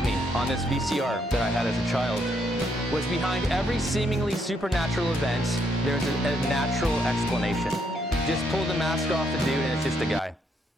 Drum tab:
CC |x-----x---------|----------------|x-----x---------|
RD |--x-x-----x-x-x-|x-x-x-x-x-x-x-x-|--x-x-----x-x-x-|
SD |---oo-------o---|---oo-------o---|---oo-------o---|
BD |o-----o---------|o-----o---------|o-----o---------|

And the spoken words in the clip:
me on this VCR that I had as a child was behind every seemingly supernatural event, there's a, a natural explanation. Just pull the mask off the dude, and it's just a guy.